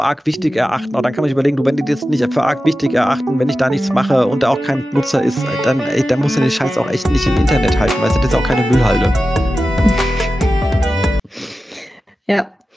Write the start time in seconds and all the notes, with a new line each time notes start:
0.34 F#3 F#4
0.55 C#5
0.76 A3 F#5
0.97 F#4
1.17 C#4 F#4
1.39 C#5
1.60 B3 A4
1.81 A3 F#5
2.02 B3 E4
2.23 B4
2.44 C#4 E5
2.65 E4
2.86 B3 E4
3.07 B4
3.27 G4
3.49 E5
3.70 G3 A4
3.91 D5
4.11 B3 G5
4.32 A4
4.53 D4 A4
4.75 D5
4.95 C#4 B4
5.16 B3 G5
5.37 D3 C#4
5.59 A4
5.79 D4 D5
6.00 D4
6.21 A3 D4
6.42 A4
6.63 F#3 F#4
6.84 D5
7.05 F#1 A3 C#4 F#4 F#5, kick, closed hi-hat
7.26 F#1 C#5 G5
7.37 F#1, kick
7.47 A4 F#5, closed hi-hat
7.68 F#1 F#4, kick, cross-stick, closed hi-hat
7.89 F#4 C#5 A5, clap, closed hi-hat
8.10 F#1 C#5, kick, closed hi-hat
8.31 A4 B4, closed hi-hat
8.42 E1
8.52 A4 F#5 G5, cross-stick
8.73 E1 E3 B3 E4 G4 B4 F#5, closed hi-hat
8.94 G1 B4
9.04 E1, kick
9.15 E1 C#5 E5, closed hi-hat
9.36 E1 E4, kick, cross-stick, closed hi-hat
9.57 E2 E4 B4 E5, closed hi-hat
9.68 E1
9.78 E1 B4, kick
9.89 closed hi-hat
9.98 G4, clap, closed hi-hat
10.20 E5, cross-stick, closed hi-hat
10.41 G1 G3 D4 G4 A4 B4, kick, closed hi-hat
10.62 B1 D5 E5
10.72 D2, kick
10.82 B4 D5 G5, closed hi-hat
10.93 G2
11.03 G1 A4, kick, cross-stick, closed hi-hat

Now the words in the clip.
arg wichtig erachten. Und dann kann man sich überlegen, du, wenn die das nicht für arg wichtig erachten, wenn ich da nichts mache und da auch kein Nutzer ist, dann, ey, dann muss er den Scheiß auch echt nicht im Internet halten, weil das ist auch keine Müllhalde. ja.